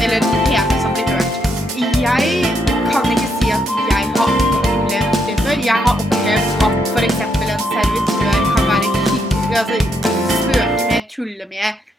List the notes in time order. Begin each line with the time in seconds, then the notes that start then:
Already playing: A1 A3 C4 F4 G4 F5
0.09 muted clean electric guitar stroke, closed hi-hat
0.20 A3 C4 E4 F4 G4 A5, muted clean electric guitar stroke, snare
0.32 G1 C4 E4 A4
0.45 F1 C4 E4 C5, kick, closed hi-hat
0.57 G1, muted clean electric guitar stroke, snare, closed hi-hat
0.69 F1 A3 C4 E4 F4 A4 G5, kick, closed hi-hat
0.83 muted clean electric guitar stroke
0.95 F5, muted clean electric guitar stroke, closed hi-hat
1.07 F1 C4 E4 A4, closed hi-hat
1.19 muted clean electric guitar stroke, snare
1.32 muted clean electric guitar stroke, closed hi-hat
1.44 G1, kick, open hi-hat
1.57 muted clean electric guitar stroke, closed hi-hat
1.69 muted clean electric guitar stroke, closed hi-hat
1.82 C4 E4 A4
1.93 F1 D5, muted clean electric guitar stroke, kick, closed hi-hat
2.06 muted clean electric guitar stroke, closed hi-hat
2.18 F2 C5, muted clean electric guitar stroke, snare
2.30 muted clean electric guitar stroke
2.42 A1 C4 E4 F4 A4, closed hi-hat
2.55 muted clean electric guitar stroke, closed hi-hat
2.66 A#1 A#3 C4 D4 F4 A4 A5, kick, closed hi-hat
2.80 muted clean electric guitar stroke
2.92 muted clean electric guitar stroke, closed hi-hat
3.04 A#1 C4 D4 A#4, closed hi-hat
3.17 muted clean electric guitar stroke, snare
3.29 muted clean electric guitar stroke, closed hi-hat
3.41 C2 A#5, kick, open hi-hat
3.54 muted clean electric guitar stroke, closed hi-hat
3.66 C6, muted clean electric guitar stroke, closed hi-hat
3.77 C4 D4 A4
3.90 D2 A5, muted clean electric guitar stroke, kick, closed hi-hat
4.02 muted clean electric guitar stroke, closed hi-hat
4.14 A#3 C4 D4 F4 A#4 C6, muted clean electric guitar stroke, snare
4.27 C2 C4 D4 A4, snare, closed hi-hat
4.39 G1 C4 D4 A#4, kick, closed hi-hat
4.51 F1, muted clean electric guitar stroke, closed hi-hat
4.63 G1 G3 A#3 D4 F4 A4 A#5, kick, closed hi-hat
4.76 muted clean electric guitar stroke
4.88 A5, muted clean electric guitar stroke, closed hi-hat
5.00 G1 A#3 F4 A4, closed hi-hat
5.13 muted clean electric guitar stroke, snare
5.26 muted clean electric guitar stroke
5.38 A1, kick, open hi-hat
5.50 muted clean electric guitar stroke, closed hi-hat
5.63 muted clean electric guitar stroke, closed hi-hat
5.75 A#3 F4 A4
5.87 G1, muted clean electric guitar stroke, kick, closed hi-hat
5.99 muted clean electric guitar stroke, closed hi-hat
6.11 G2 G3 A#3 D4 F4 A4 G5, muted clean electric guitar stroke, snare
6.24 muted clean electric guitar stroke, closed hi-hat
6.36 G1 A#3 F4 A4 F5, open hi-hat
6.48 muted clean electric guitar stroke, snare, closed hi-hat
6.60 F1 G3 C4 E4 F4 A4, kick, closed hi-hat
6.73 muted clean electric guitar stroke
6.85 muted clean electric guitar stroke, closed hi-hat
6.97 F1 C4 E4 C5, closed hi-hat
7.09 A5, muted clean electric guitar stroke, snare, clap
7.22 muted clean electric guitar stroke
7.34 G1, kick, open hi-hat
7.46 muted clean electric guitar stroke, closed hi-hat
7.59 C6, muted clean electric guitar stroke, closed hi-hat
7.71 C4 E4 A4
7.83 A1, muted clean electric guitar stroke, kick, closed hi-hat
7.96 muted clean electric guitar stroke, closed hi-hat
8.07 G3 C4 E4 F4 A4, muted clean electric guitar stroke, snare, clap
8.20 G1 C4 E4 A4
8.32 F1 C4 E4 C5 D6, kick, closed hi-hat
8.45 G1, muted clean electric guitar stroke, closed hi-hat
8.57 F1 G3 C4 E4 F4 G4 A4 D6, kick, closed hi-hat
8.70 muted clean electric guitar stroke
8.82 C6, muted clean electric guitar stroke, closed hi-hat
8.94 F1 C4 E4 A4, closed hi-hat
9.06 C6, muted clean electric guitar stroke, snare, clap
9.18 muted clean electric guitar stroke, closed hi-hat
9.31 G1 A5, kick, open hi-hat
9.43 muted clean electric guitar stroke, closed hi-hat
9.55 muted clean electric guitar stroke, closed hi-hat
9.68 C4 E4 A4
9.80 F1, muted clean electric guitar stroke, kick, closed hi-hat
9.92 muted clean electric guitar stroke, closed hi-hat
10.04 F2 G3 C4 E4 F4 A4, muted clean electric guitar stroke, snare, clap
10.17 muted clean electric guitar stroke
10.29 A1 C4 E4 A4, closed hi-hat
10.41 muted clean electric guitar stroke, closed hi-hat
10.52 A#1 A#3 C4 D4 F4 A4 F5, kick, closed hi-hat
10.66 muted clean electric guitar stroke
10.79 muted clean electric guitar stroke, closed hi-hat
10.90 A#1 C4 D4 A#4, closed hi-hat